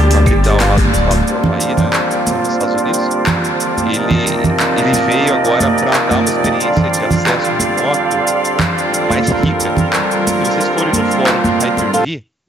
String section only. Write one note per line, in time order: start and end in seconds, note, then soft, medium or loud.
0.00 1.24 G3 medium
0.00 1.24 A#3 medium
0.00 1.22 C4 medium
0.00 1.24 A5 medium
1.26 3.91 A#3 medium
1.26 3.91 F4 medium
1.26 3.91 C5 medium
1.26 9.22 D5 medium
3.94 6.58 C4 medium
3.94 6.58 G4 medium
3.94 6.58 D#5 medium
6.60 12.05 F4 medium
6.60 11.89 A4 medium
6.60 9.24 F5 medium
9.26 11.90 G3 medium
9.26 11.90 A#4 medium
11.92 12.05 A#2 medium
11.92 12.05 F3 medium
11.92 12.05 C4 medium